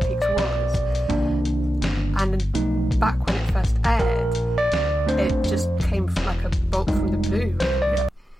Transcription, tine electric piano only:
0, 0, Header, 1, 2, 480
1, 0, Start_track
1, 0, Tempo, 722892
1, 728, Time_signature, 4, 2, 24, 8
1, 5369, End_track
2, 0, Start_track
2, 0, Title_t, "Tine electric piano"
2, 0, Program_c, 0, 4
2, 0, Note_on_c, 0, 72, 89
2, 144, Note_on_c, 0, 74, 100
2, 161, Note_off_c, 0, 72, 0
2, 719, Note_on_c, 0, 51, 53
2, 724, Note_on_c, 0, 58, 55
2, 727, Note_on_c, 0, 62, 66
2, 841, Note_off_c, 0, 74, 0
2, 1417, Note_off_c, 0, 51, 0
2, 1419, Note_off_c, 0, 58, 0
2, 1421, Note_off_c, 0, 62, 0
2, 1685, Note_on_c, 0, 53, 49
2, 1690, Note_on_c, 0, 57, 44
2, 1694, Note_on_c, 0, 63, 60
2, 2024, Note_off_c, 0, 53, 0
2, 2027, Note_off_c, 0, 57, 0
2, 2029, Note_off_c, 0, 63, 0
2, 2651, Note_on_c, 0, 70, 90
2, 3040, Note_on_c, 0, 74, 117
2, 3045, Note_off_c, 0, 70, 0
2, 3362, Note_on_c, 0, 57, 55
2, 3369, Note_on_c, 0, 60, 52
2, 3370, Note_on_c, 0, 62, 59
2, 3377, Note_on_c, 0, 72, 93
2, 3382, Note_off_c, 0, 74, 0
2, 3703, Note_off_c, 0, 57, 0
2, 3706, Note_off_c, 0, 60, 0
2, 3707, Note_off_c, 0, 62, 0
2, 3826, Note_off_c, 0, 72, 0
2, 4561, Note_on_c, 0, 55, 59
2, 4565, Note_on_c, 0, 56, 56
2, 4570, Note_on_c, 0, 63, 66
2, 4902, Note_off_c, 0, 55, 0
2, 4904, Note_off_c, 0, 56, 0
2, 4907, Note_off_c, 0, 63, 0
2, 5047, Note_on_c, 0, 72, 94
2, 5192, Note_on_c, 0, 74, 97
2, 5196, Note_off_c, 0, 72, 0
2, 5369, Note_off_c, 0, 74, 0
2, 5369, End_track
0, 0, End_of_file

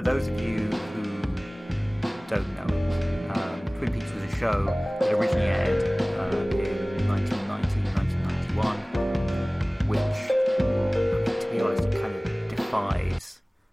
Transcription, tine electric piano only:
0, 0, Header, 1, 2, 480
1, 0, Start_track
1, 0, Tempo, 659341
1, 36, Time_signature, 4, 2, 24, 8
1, 9603, End_track
2, 0, Start_track
2, 0, Title_t, "Tine electric piano"
2, 0, Program_c, 0, 4
2, 9, Note_on_c, 0, 53, 67
2, 23, Note_on_c, 0, 58, 60
2, 36, Note_on_c, 0, 63, 61
2, 50, Note_on_c, 0, 68, 59
2, 63, Note_on_c, 0, 72, 71
2, 1913, Note_off_c, 0, 53, 0
2, 1920, Note_off_c, 0, 58, 0
2, 1924, Note_on_c, 0, 53, 69
2, 1927, Note_off_c, 0, 63, 0
2, 1934, Note_off_c, 0, 68, 0
2, 1936, Note_on_c, 0, 58, 64
2, 1940, Note_off_c, 0, 72, 0
2, 1950, Note_on_c, 0, 63, 65
2, 1964, Note_on_c, 0, 68, 62
2, 1978, Note_on_c, 0, 74, 72
2, 3143, Note_off_c, 0, 74, 0
2, 3396, Note_on_c, 0, 77, 68
2, 3528, Note_off_c, 0, 77, 0
2, 3538, Note_on_c, 0, 72, 61
2, 3539, Note_on_c, 0, 79, 65
2, 3631, Note_off_c, 0, 72, 0
2, 3636, Note_on_c, 0, 75, 62
2, 3771, Note_off_c, 0, 75, 0
2, 3775, Note_on_c, 0, 77, 57
2, 3831, Note_off_c, 0, 53, 0
2, 3837, Note_off_c, 0, 58, 0
2, 3844, Note_off_c, 0, 63, 0
2, 3851, Note_off_c, 0, 68, 0
2, 3853, Note_off_c, 0, 79, 0
2, 3861, Note_on_c, 0, 55, 60
2, 3869, Note_on_c, 0, 60, 54
2, 3874, Note_on_c, 0, 65, 55
2, 3883, Note_on_c, 0, 70, 55
2, 3888, Note_on_c, 0, 75, 65
2, 4005, Note_off_c, 0, 77, 0
2, 4549, Note_off_c, 0, 55, 0
2, 4553, Note_off_c, 0, 60, 0
2, 4556, Note_off_c, 0, 65, 0
2, 4560, Note_off_c, 0, 70, 0
2, 4563, Note_off_c, 0, 75, 0
2, 4583, Note_on_c, 0, 55, 63
2, 4590, Note_on_c, 0, 60, 59
2, 4595, Note_on_c, 0, 65, 56
2, 4605, Note_on_c, 0, 70, 57
2, 4610, Note_on_c, 0, 72, 67
2, 5270, Note_off_c, 0, 55, 0
2, 5274, Note_off_c, 0, 60, 0
2, 5276, Note_off_c, 0, 65, 0
2, 5281, Note_off_c, 0, 70, 0
2, 5284, Note_off_c, 0, 72, 0
2, 6505, Note_on_c, 0, 55, 83
2, 6511, Note_on_c, 0, 60, 79
2, 6519, Note_on_c, 0, 65, 81
2, 6525, Note_on_c, 0, 70, 75
2, 6531, Note_on_c, 0, 74, 95
2, 6864, Note_off_c, 0, 55, 0
2, 6867, Note_off_c, 0, 60, 0
2, 6871, Note_off_c, 0, 65, 0
2, 6874, Note_off_c, 0, 70, 0
2, 6877, Note_off_c, 0, 74, 0
2, 7702, Note_on_c, 0, 55, 72
2, 7709, Note_on_c, 0, 60, 65
2, 7717, Note_on_c, 0, 65, 66
2, 7721, Note_on_c, 0, 70, 67
2, 7730, Note_on_c, 0, 74, 78
2, 7890, Note_off_c, 0, 55, 0
2, 7893, Note_off_c, 0, 60, 0
2, 7897, Note_off_c, 0, 65, 0
2, 7900, Note_off_c, 0, 70, 0
2, 7904, Note_off_c, 0, 74, 0
2, 8422, Note_on_c, 0, 55, 70
2, 8429, Note_on_c, 0, 60, 67
2, 8437, Note_on_c, 0, 65, 65
2, 8441, Note_on_c, 0, 70, 60
2, 8449, Note_on_c, 0, 74, 81
2, 8610, Note_off_c, 0, 55, 0
2, 8613, Note_off_c, 0, 60, 0
2, 8618, Note_off_c, 0, 65, 0
2, 8620, Note_off_c, 0, 70, 0
2, 8624, Note_off_c, 0, 74, 0
2, 9603, End_track
0, 0, End_of_file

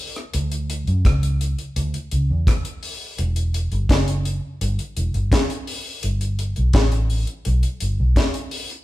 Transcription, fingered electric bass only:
0, 0, Header, 1, 2, 480
1, 0, Start_track
1, 0, Tempo, 711744
1, 228, Time_signature, 4, 2, 24, 8
1, 5960, End_track
2, 0, Start_track
2, 0, Title_t, "Fingered electric bass"
2, 0, Program_c, 0, 33
2, 232, Note_on_c, 0, 38, 99
2, 564, Note_off_c, 0, 38, 0
2, 591, Note_on_c, 0, 42, 78
2, 698, Note_off_c, 0, 42, 0
2, 711, Note_on_c, 0, 37, 91
2, 1043, Note_off_c, 0, 37, 0
2, 1189, Note_on_c, 0, 38, 91
2, 1298, Note_off_c, 0, 38, 0
2, 1433, Note_on_c, 0, 37, 81
2, 1540, Note_off_c, 0, 37, 0
2, 1552, Note_on_c, 0, 40, 83
2, 1659, Note_off_c, 0, 40, 0
2, 2150, Note_on_c, 0, 28, 100
2, 2483, Note_off_c, 0, 28, 0
2, 2510, Note_on_c, 0, 31, 91
2, 2618, Note_off_c, 0, 31, 0
2, 2628, Note_on_c, 0, 30, 87
2, 2962, Note_off_c, 0, 30, 0
2, 3111, Note_on_c, 0, 31, 94
2, 3219, Note_off_c, 0, 31, 0
2, 3353, Note_on_c, 0, 28, 81
2, 3460, Note_off_c, 0, 28, 0
2, 3470, Note_on_c, 0, 31, 81
2, 3577, Note_off_c, 0, 31, 0
2, 4073, Note_on_c, 0, 31, 93
2, 4404, Note_off_c, 0, 31, 0
2, 4436, Note_on_c, 0, 35, 84
2, 4541, Note_off_c, 0, 35, 0
2, 4547, Note_on_c, 0, 33, 89
2, 4880, Note_off_c, 0, 33, 0
2, 5034, Note_on_c, 0, 35, 94
2, 5139, Note_off_c, 0, 35, 0
2, 5274, Note_on_c, 0, 31, 77
2, 5379, Note_off_c, 0, 31, 0
2, 5393, Note_on_c, 0, 35, 85
2, 5498, Note_off_c, 0, 35, 0
2, 5960, End_track
0, 0, End_of_file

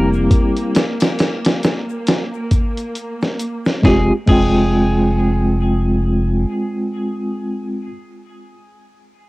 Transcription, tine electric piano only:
0, 0, Header, 1, 2, 480
1, 0, Start_track
1, 0, Key_signature, -4, "minor"
1, 0, Tempo, 882353
1, 169, Time_signature, 4, 2, 24, 8
1, 5050, End_track
2, 0, Start_track
2, 0, Title_t, "Tine electric piano"
2, 0, Program_c, 0, 4
2, 0, Note_on_c, 0, 55, 82
2, 0, Note_on_c, 0, 60, 76
2, 0, Note_on_c, 0, 64, 76
2, 0, Note_on_c, 0, 67, 96
2, 405, Note_off_c, 0, 55, 0
2, 408, Note_off_c, 0, 60, 0
2, 412, Note_off_c, 0, 64, 0
2, 415, Note_off_c, 0, 67, 0
2, 2078, Note_on_c, 0, 56, 82
2, 2087, Note_on_c, 0, 60, 78
2, 2098, Note_on_c, 0, 65, 79
2, 2109, Note_on_c, 0, 67, 93
2, 2232, Note_off_c, 0, 56, 0
2, 2237, Note_off_c, 0, 60, 0
2, 2243, Note_off_c, 0, 65, 0
2, 2249, Note_off_c, 0, 67, 0
2, 2319, Note_on_c, 0, 56, 86
2, 2330, Note_on_c, 0, 60, 81
2, 2341, Note_on_c, 0, 65, 80
2, 2350, Note_on_c, 0, 79, 96
2, 4271, Note_off_c, 0, 56, 0
2, 4281, Note_off_c, 0, 60, 0
2, 4293, Note_off_c, 0, 65, 0
2, 4302, Note_off_c, 0, 79, 0
2, 5050, End_track
0, 0, End_of_file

